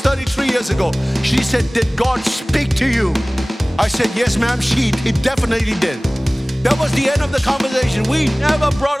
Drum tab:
RD |x---x-x-x-x-x-x-|x-x-xxxxx-x-x-x-|x---x-x-x-x-x-x-|x-x-xxxxx-x-x-x-|
HH |--o-------------|----------------|--o-------------|----------------|
SD |---ooo----o-o---|---oo-------oooo|---ooo----o-o---|---oo-------oooo|
BD |o-o---o-------o-|o-o---o-o-------|o-o---o-------o-|o-o---o-o-------|

RD |x---x-x-x-x-x-x-|
HH |--o-------------|
SD |---ooo----o-o---|
BD |o-o---o-------o-|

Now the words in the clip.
33 years ago. She said, Did God speak to you? I said, Yes, ma'am, she he definitely did. That was the end of the conversation. We never brought